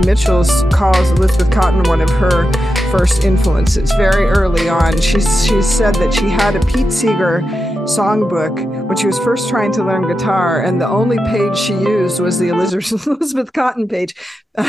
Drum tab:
HH |x-----------x-----------x-----------x-----------x-----------x--x--x--x--x-----------x-----------|x-----------x-----------x-----------x-----------x-----------x--x--x--x--x-----------x-----------|x-----------x-----------x-----------x-----------x-----------x--x--x--x--x-----------x-----------|x-----------x-----------x-----------x-----------x-----------x---x---x---------------------------|
CP |------------------------------------------------x-----------------------------------------------|------------------------------------------------x-----------------------------------------------|------------------------------------------------x-----------------------------------------------|------------------------------------------------x-----------------------------------------------|
SD |------------------------------------------------------------------r-----------r-----------------|------------------------------------r-----------------------------r-----------------------------|------------------------------------------------------------------r-----------r-----------------|------------------------------------r-----------------------------r-----------------------------|
BD |o-----------------------------------o-----------------------o-----------------------------------|------------------------------------------------------------o-----------------------------------|o-----------------------------------o-----------------------o-----------------------------------|------------------------------------------------------------o-----------------------------------|

HH |------------------------------------------------------------------------------------------------|------------------------------------------------------------------------------------------------|------------------------------------------------------------------------------------------------|
CP |------------------------------------------------------------------------------------------------|------------------------------------------------------------------------------------------------|------------------------------------------------------------------------------------------------|
SD |------------------------------------------------------------------------------------------------|------------------------------------------------------------------------------------------------|------------------------------------------------------------------------------------------------|
BD |------------------------------------------------------------------------------------------------|------------------------------------------------------------------------------------------------|------------------------------------------------------------------------------------------------|